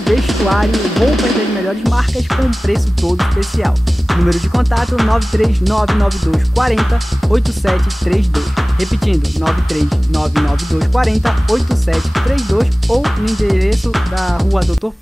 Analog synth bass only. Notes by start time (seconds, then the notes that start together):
2.08 D#2
2.19 D#2
2.42 D#2
2.64 D#2
2.98 D#2
3.09 D#2
3.31 D#2
3.54 D#2
3.87 D#2
3.99 D#2
4.21 D#2
4.43 D#2
4.77 D#2
4.88 D#2
5.10 D#2
5.33 D#2
5.66 C#2
5.77 C#2
6.00 C#2
6.22 C#2
6.56 C#2
6.67 C#2
6.89 C#2
7.12 C#2
7.45 C#2
7.57 C#2
7.79 C#2
8.01 C#2
8.35 C#2
8.46 C#2
8.69 C#2
8.91 C#2
9.25 D#2
9.36 D#2
9.58 D#2
9.81 D#2
10.14 D#2
10.25 D#2
10.48 D#2
10.70 D#2
11.04 D#2
11.15 D#2
11.37 D#2
11.60 D#2
11.93 D#2
12.04 D#2
12.27 D#2
12.49 D#2
12.83 A#1
12.94 A#1
13.16 A#1
13.39 A#1
13.72 A#1
13.83 A#1
14.06 A#1
14.28 A#1
14.62 A#1
14.73 A#1